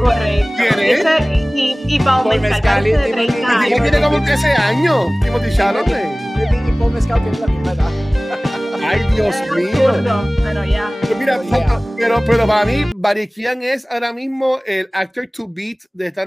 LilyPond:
<<
  \new Staff \with { instrumentName = "Electric slide guitar" } { \time 4/4 \key g \minor \tempo 4 = 93 d''8 fis''8 d''2 r4 | r2 f''16 g''16 bes''4. | d''8 f''8 g''4 r2 | r8 c''8 bes'8 g'16 bes'16 c''4 bes'8 bes'8~ |
bes'4. r4 c''8 bes'16 g'8 f'16 | }
  \new Staff \with { instrumentName = "Clean electric guitar" } { \time 4/4 \key g \minor <d c' fis' a'>16 r8. <d c' fis' a'>16 r8 <c' fis' a'>16 r4 <d c' fis' a'>16 r8. | <g bes d' g'>16 r8. <g bes d' g'>16 r8 <bes d' g'>16 <c c' ees' g'>16 r8. <c c' ees' g'>16 r8. | <g bes d' g'>16 r8. <g bes d' g'>16 r8 <bes d' g'>16 <d c' fis' a'>16 r8. <d c' fis' a'>16 r16 <d c' fis' a'>16 r16 | <g bes d' g'>16 r8. <g bes d' g'>16 r8 <bes d' g'>16 r4 <g bes d' g'>16 r16 <g bes d' g'>16 r16 |
r4 <g bes d' g'>16 r8 <bes d' g'>16 r4 <g bes d' g'>16 r16 <g bes d' g'>16 r16 | }
  \new Staff \with { instrumentName = "String section" } { \time 4/4 \key g \minor <c' d' fis'>16 r16 <c' d' fis'>4 r2 r8 | <bes d' g'>16 r16 <bes d' f'>4 r8 <c' ees' g'>4. r8 | <bes d' g'>16 r16 <bes d' a'>4 r8 <c' d' fis'>4. r8 | <g bes d' g'>16 r16 <g bes d' g'>4 r2 r8 |
<g bes d' f'>16 r16 <g bes d' g'>4 r2 r8 | }
  \new Staff \with { instrumentName = "Tine electric piano" } { \time 4/4 \key g \minor <a c' d' fis'>4 <a c' d' fis'>4 <a c' d' a'>4 <a c' d' fis'>4 | <g bes d' g'>4 <g bes d' bes'>4 <g c' ees' g'>4 <g c' ees' g'>4 | <g bes d' g'>4 <g bes d' g'>4 <a c' d' fis'>4 <a c' d' a'>4 | <g bes d' g'>4 <g bes d' bes'>4 <g bes d' bes'>4 <g bes d' g'>4 |
<g bes d' bes'>4 <g bes d' g'>4 <g bes d' g'>4 <g bes d' g'>4 | }
  \new Staff \with { instrumentName = "Fingered electric bass" } { \clef bass \time 4/4 \key g \minor d,8 r4 r16 d,8 r8 a,,16 fis,16 r16 aes,,8 | g,,8 r4 r16 b,,16 c,4 c8. g,16 | g,,8 r4 r16 cis,16 d,8. a,,16 fis,16 r16 d,8 | g,,8 r4 r16 f,,8 r8. g,8. d,16 |
d,8 r4 r16 g,,8 r8 d,16 c,16 r16 bes,,8 | }
  \new DrumStaff \with { instrumentName = "Drums" } \drummode { \time 4/4 <hho bd>8 <hho bd>8 <hho sn>8 hho16 sn16 <hho bd>8 hho8 <hho sn>16 sn16 hho8 | <hho bd>8 <hho bd>8 <hho sn>8 hho8 <hho bd>8 hho8 <hho sn>16 sn16 hho8 | <hho bd>8 <hho bd>8 <hho bd sn>8 hho8 bd16 bd16 bd16 bd16 bd16 sn16 bd16 sn16 | <cymc bd>8 <hho bd>8 <hho sn>8 hho8 <hho bd>8 hho8 <hho sn>16 sn16 hho8 |
<hho bd>8 <hho bd>8 <hho sn>8 hho16 sn16 <hho bd>8 hho8 <hho sn>8 hho8 | }
>>